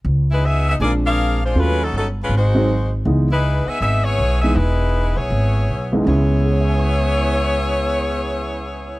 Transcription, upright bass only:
X:1
M:4/4
L:1/8
Q:"Swing" 1/4=160
K:C#m
V:1 name="Upright bass" clef=bass
C,,4 ^A,,,4 | D,,2 =G,,,2 ^G,,,4 | C,,3 z G,,,2 B,,,2 | E,,,3 B,,, G,,,2 B,,,2 |
C,,8- | C,,8 |]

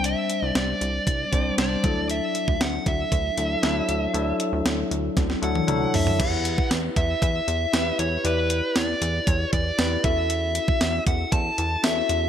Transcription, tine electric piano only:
X:1
M:4/4
L:1/8
Q:1/4=117
K:Dmix
V:1 name="Tine electric piano"
[G,CDc]2 z3 [G,CDc] [G,CDc] [F,DEA]- | [F,DEA]2 z3 [F,DEA] [F,DEA] z | [F,DEA]3 z2 [F,DEA] [F,DEA] z | [K:Edor] [EGB]3 z3 [EGB] z |
[EGd]3 z3 [EGB] [CEFAe]- | [CEFAe]2 z4 [CEFAe] z |]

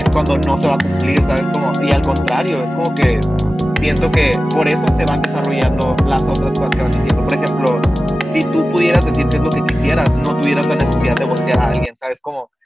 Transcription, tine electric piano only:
X:1
M:4/4
L:1/16
Q:"Swing 16ths" 1/4=81
K:F#
V:1 name="Tine electric piano"
z16 | z6 b2 g g f e d c3 | z12 [Ec] [CA] G [A,F]- | [A,F] z8 z3 [Af] [Fd] [DB] [CA] |]
V:2 name="Tine electric piano"
[D,F,A,CE]2 z [D,F,A,CF]2 z [D,F,A,CE]6 z4 | [D,F,G,B,F]2 z [D,F,G,B,F]3 z [D,F,G,B,F]2 z [D,F,G,B,C]4- [D,F,G,B,C] z | [D,G,A,CF]2 z [D,G,A,CF]2 z [D,G,A,CEF]6 z4 | [D,F,A,B,F]2 z [D,F,A,B,F]3 z [D,F,A,B,F]2 z [D,F,A,B,E]4- [D,F,A,B,E] z |]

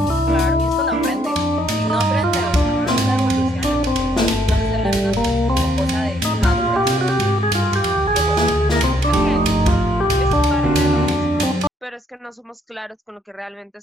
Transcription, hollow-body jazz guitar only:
X:1
M:4/4
L:1/8
Q:"Swing" 1/4=185
K:Fmix
V:1 name="Hollow-body jazz guitar"
z [B,D=E] z3 [B,DE] z2 | z8 | z8 | z8 |
z8 | z8 | z8 | [F,A,EG]4- [F,A,EG] z3 |
z [D,^A,C^F]2 [D,A,CF] z4 |]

